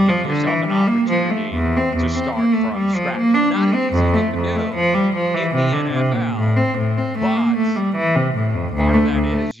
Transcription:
0.08 0.29 F3 medium
0.27 0.48 D3 medium
0.47 0.68 E3 medium
0.66 0.87 G3 medium
0.87 1.09 A#3 medium
1.09 1.30 F3 medium
1.31 1.53 A3 medium
1.53 1.74 E2 medium
1.77 1.96 C4 medium
1.96 2.15 E2 soft
2.16 2.35 C4 medium
2.36 2.55 A#3 medium
2.54 2.74 A3 medium
2.75 2.94 G3 medium
2.96 3.15 F3 medium
3.17 3.35 A#3 medium
3.34 3.54 D4 medium
3.55 3.74 G3 medium
3.75 3.94 C4 medium
3.93 4.13 F2 medium
4.14 4.34 A3 medium
4.35 4.54 F2 medium
4.55 4.74 A3 medium
4.75 4.94 F3 medium
4.94 5.13 G3 medium
5.15 5.33 F3 medium
5.34 5.53 E3 medium
5.54 5.73 C3 medium
5.73 5.92 D3 medium
5.93 6.13 C3 medium
6.13 6.34 A#2 medium
6.35 6.55 A2 medium
6.57 6.77 C4 medium
6.78 6.97 A2 medium
6.98 7.17 C4 medium
7.18 7.37 A3 medium
7.37 7.56 A#3 medium
7.57 7.75 A3 medium
7.76 7.95 G3 medium
7.95 8.14 E3 medium
8.16 8.34 C3 medium
8.36 8.54 A2 medium
8.55 8.73 F2 medium
8.73 8.92 D2 medium
8.94 9.13 A3 medium
9.14 9.32 D2 medium
9.34 9.51 A3 medium

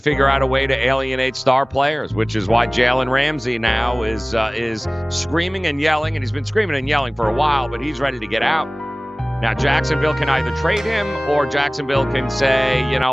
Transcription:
0.09 1.31 C2 medium
0.09 1.26 C3 soft
0.09 2.43 C4 soft
0.09 2.45 G4 soft
0.09 2.45 A#4 soft
0.16 2.47 D#5 medium
1.31 2.06 G1 medium
2.10 2.46 A1 medium
2.48 3.63 A#1 medium
2.48 3.64 A#2 soft
2.48 3.67 D#4 medium
2.48 3.67 G#4 soft
2.48 3.67 A#4 soft
2.48 2.56 E5 soft
2.58 3.72 F5 medium
3.66 4.47 C2 medium
3.66 4.82 C3 soft
3.66 4.80 C4 soft
3.66 4.85 G4 soft
3.66 4.86 A#4 soft
3.66 3.75 D#5 soft
3.75 4.90 E5 medium
4.47 4.83 E1 medium
4.81 6.00 F1 medium
4.81 7.16 C4 medium
4.81 7.17 F4 soft
4.85 7.18 G#4 soft
4.85 7.19 D#5 medium
6.03 6.78 G#1 medium
6.82 7.19 A1 medium
7.22 8.40 A#1 medium
7.22 8.37 A#2 medium
7.22 8.40 A#3 medium
7.22 8.39 F4 soft
7.22 8.41 G#4 medium
7.22 8.41 D5 medium
8.39 9.15 G1 medium
8.39 9.55 G2 medium
8.39 9.58 B3 medium
8.39 9.58 F4 soft
8.39 9.58 G4 soft
8.39 9.60 D5 medium
8.79 9.16 B5 soft
9.19 9.55 B1 medium
9.19 9.55 G5 medium
9.56 10.33 C2 loud
9.56 10.72 C3 medium
9.56 11.89 A#3 medium
9.56 11.90 D#4 medium
9.56 11.91 G4 medium
9.61 10.74 D#4 medium
9.61 10.74 G4 medium
9.61 10.74 A#4 loud
9.61 9.66 A#4 medium
9.69 11.95 C5 medium
10.38 11.91 D#2 medium
10.78 11.91 D#4 medium
10.78 11.91 G4 medium
10.78 11.56 C5 loud
10.78 clap loud
11.94 12.69 A#1 loud
11.94 13.03 A#2 medium
11.94 13.03 G#3 medium
11.94 13.03 D#4 medium
11.94 13.03 F4 medium
11.94 13.03 A#4 medium
11.98 13.03 G#4 medium
12.73 13.03 D2 medium

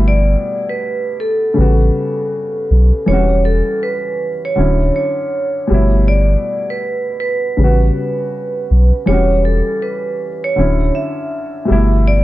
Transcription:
0.00 0.36 G1 loud
0.00 1.52 B2 medium
0.00 1.54 G3 medium
0.00 1.55 A3 medium
0.00 1.56 E4 medium
0.08 0.66 D5 medium
0.69 1.17 B4 medium
1.20 3.03 A4 medium
1.54 3.03 C#3 medium
1.54 3.04 G3 medium
1.58 1.91 A1 medium
1.58 3.05 B3 medium
1.58 3.06 F#4 medium
2.71 2.92 B1 medium
3.06 3.62 E1 loud
3.06 4.54 E3 medium
3.06 3.16 F#3 soft
3.06 3.41 C#5 medium
3.11 4.56 C#4 medium
3.11 4.57 F#4 medium
3.15 4.58 G3 medium
3.45 3.79 A4 medium
3.83 4.41 B4 medium
4.45 4.92 C#5 medium
4.56 4.91 D1 loud
4.56 5.69 D3 medium
4.56 5.69 F#3 medium
4.56 5.70 C#4 medium
4.56 5.70 E4 medium
4.96 6.08 C#5 medium
5.68 6.36 G1 loud
5.68 7.52 B2 medium
5.68 7.53 G3 medium
5.72 7.55 A3 medium
5.72 7.56 E4 medium
6.08 6.66 D5 medium
6.70 7.17 B4 medium
7.20 9.07 B4 medium
7.57 7.91 A1 medium
7.57 9.04 C#3 medium
7.57 9.05 G3 medium
7.62 9.06 B3 medium
7.62 9.08 F#4 medium
8.71 8.92 B1 medium
9.06 9.62 E1 loud
9.06 10.53 E3 medium
9.06 10.55 G3 medium
9.06 9.41 C#5 loud
9.10 10.56 C#4 medium
9.10 10.57 F#4 medium
9.45 9.82 A4 medium
9.82 10.40 B4 medium
10.44 10.92 C#5 medium
10.56 10.91 D1 loud
10.56 11.69 D3 medium
10.56 11.69 F#3 soft
10.56 11.70 C#4 medium
10.56 11.70 E4 medium
10.95 12.07 E5 medium
11.65 12.24 B2 medium
11.65 12.24 G3 medium
11.70 12.24 G1 loud
11.70 12.24 A3 medium
11.70 12.24 E4 medium
12.08 12.24 D5 medium

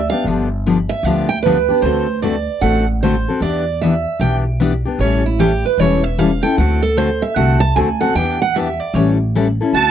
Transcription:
0.10 0.26 B3 soft
0.10 0.26 D4 soft
0.10 0.25 G4 medium
0.10 0.24 F5 loud
0.24 0.88 G1 medium
0.24 0.47 D3 medium
0.24 0.47 F3 medium
0.24 0.47 B3 medium
0.24 0.48 D4 medium
0.24 0.48 G4 medium
0.66 0.77 D3 medium
0.66 0.77 F3 medium
0.66 0.77 B3 medium
0.66 0.77 D4 medium
0.66 0.77 G4 medium
0.89 1.05 E5 loud
1.03 1.67 D2 medium
1.03 1.26 D3 medium
1.03 1.27 F3 medium
1.03 1.26 B3 medium
1.03 1.27 D4 medium
1.03 1.28 F5 medium
1.07 1.27 G4 medium
1.29 1.38 G5 loud
1.43 1.56 D3 medium
1.43 1.56 F3 medium
1.43 1.56 B3 medium
1.43 1.80 B4 medium
1.47 1.57 D4 medium
1.47 1.57 G4 medium
1.69 1.84 B3 soft
1.69 1.83 D4 soft
1.69 1.83 G4 medium
1.82 2.46 D2 medium
1.82 2.05 D3 medium
1.82 2.05 A3 medium
1.82 2.06 C4 medium
1.82 2.06 F#4 medium
1.82 2.19 C5 medium
1.86 2.06 A4 medium
2.22 2.34 D3 medium
2.22 2.35 A3 medium
2.22 2.35 C4 medium
2.22 2.35 F#4 medium
2.22 2.35 A4 medium
2.22 2.59 D5 medium
2.61 3.25 A1 medium
2.61 2.84 D3 medium
2.61 2.84 A3 medium
2.61 2.84 C4 medium
2.61 2.84 F#4 medium
2.61 2.84 A4 medium
2.61 2.86 F#5 medium
3.03 3.14 D3 medium
3.03 3.14 A3 medium
3.03 3.15 C4 medium
3.03 3.14 F#4 medium
3.03 3.15 A4 loud
3.03 3.39 C5 medium
3.28 3.41 C4 soft
3.28 3.42 F#4 soft
3.28 3.42 A4 soft
3.40 4.04 E2 medium
3.40 3.63 E3 medium
3.40 3.63 B3 medium
3.40 3.63 D4 medium
3.40 3.64 G4 medium
3.40 3.79 D5 medium
3.81 3.93 E3 medium
3.81 3.93 B3 medium
3.81 3.94 D4 medium
3.81 3.94 G4 medium
3.81 4.18 E5 medium
4.20 4.83 B1 medium
4.20 4.42 E3 medium
4.20 4.43 B3 medium
4.20 4.43 D4 medium
4.20 4.43 G4 medium
4.20 4.36 G5 medium
4.60 4.71 E3 medium
4.60 4.72 B3 medium
4.60 4.72 D4 loud
4.60 4.72 G4 loud
4.85 5.01 B3 soft
4.85 5.00 D4 soft
4.85 4.99 G4 medium
4.99 5.62 A1 medium
4.99 5.22 E3 medium
4.99 5.22 G3 medium
4.99 5.22 C#4 medium
4.99 5.22 E4 medium
4.99 5.22 A4 medium
4.99 5.24 C#5 medium
5.26 5.39 E4 medium
5.39 5.50 E3 medium
5.39 5.51 G3 medium
5.39 5.51 C#4 medium
5.39 5.51 E4 medium
5.39 5.64 G4 medium
5.39 5.51 A4 medium
5.65 5.79 B4 medium
5.78 6.41 E1 medium
5.78 6.01 E3 medium
5.78 6.01 G3 medium
5.78 6.01 C#4 medium
5.78 6.01 E4 medium
5.78 6.01 A4 medium
5.78 6.04 C#5 medium
6.04 6.19 E5 medium
6.18 6.30 E3 medium
6.18 6.30 G3 medium
6.18 6.30 C#4 medium
6.18 6.30 E4 loud
6.18 6.30 A4 loud
6.18 6.43 F5 medium
6.43 6.58 C#4 soft
6.43 6.58 E4 soft
6.43 6.57 A4 soft
6.43 6.57 G5 loud
6.58 7.21 D2 medium
6.58 6.80 D3 medium
6.58 6.80 A3 medium
6.58 6.80 C4 medium
6.58 6.80 F#4 medium
6.58 6.80 A4 medium
6.58 6.82 F#5 medium
6.82 6.98 A4 medium
6.97 7.08 D3 medium
6.97 7.09 A3 medium
6.97 7.09 C4 medium
6.97 7.09 F#4 medium
6.97 7.09 A4 medium
6.97 7.21 C5 loud
7.22 7.36 E5 loud
7.36 7.70 C2 medium
7.36 7.58 D3 medium
7.36 7.58 A3 medium
7.36 7.58 C4 medium
7.36 7.58 F#4 medium
7.36 7.59 A4 medium
7.36 7.60 F#5 medium
7.60 7.75 A5 loud
7.76 8.09 D2 medium
7.76 7.87 D3 medium
7.76 7.88 A3 medium
7.76 7.88 C4 loud
7.76 7.88 F#4 medium
7.76 7.88 A4 medium
7.76 8.00 G#5 medium
8.01 8.16 C4 soft
8.01 8.16 F#4 medium
8.01 8.15 A4 medium
8.01 8.15 F#5 loud
8.15 8.78 E2 medium
8.15 8.37 E3 medium
8.15 8.37 B3 medium
8.15 8.38 D4 medium
8.15 8.38 G4 medium
8.15 8.40 G5 medium
8.42 8.55 F#5 loud
8.56 8.67 E3 medium
8.56 8.67 B3 medium
8.56 8.67 D4 medium
8.56 8.68 G4 medium
8.56 8.80 E5 medium
8.80 8.95 D5 medium
8.94 9.57 A1 loud
8.94 9.16 E3 medium
8.94 9.16 G3 medium
8.94 9.17 C#4 medium
8.94 9.17 E4 medium
8.94 9.17 A4 medium
8.94 9.10 C#5 medium
9.35 9.46 E3 medium
9.35 9.46 G3 medium
9.35 9.46 C#4 medium
9.35 9.46 E4 loud
9.35 9.47 A4 medium
9.61 9.75 C#4 soft
9.61 9.74 E4 medium
9.61 9.74 A4 medium
9.73 9.90 D2 medium
9.73 9.90 D3 medium
9.73 9.90 A3 medium
9.73 9.90 C4 medium
9.73 9.90 F#4 medium
9.73 9.90 A4 medium
9.73 9.90 A5 loud

